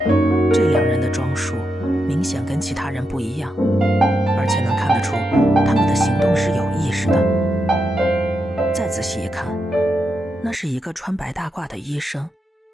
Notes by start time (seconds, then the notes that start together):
0.05 F#2 F#3 A#3 D#4
0.09 C#5
0.31 F#4
0.51 A#4
0.75 D#5
1.80 F#3 C#4
3.57 G2 F3 A3 A#3 C4
3.81 F5
4.01 G5
4.26 A5
4.48 A#5
4.69 A5
4.89 G5
5.13 F5
5.31 C2 G2 E3 G3 A#3 E5
5.36 D4
5.56 G5
5.76 A5
6.01 G5
6.19 A#4 D5
7.04 F2 E3
7.08 G3 C5 E5
7.15 A3
7.69 E5 G5
7.97 C5 F5
8.58 C5 E5
9.44 F3 A3
9.72 A4 D5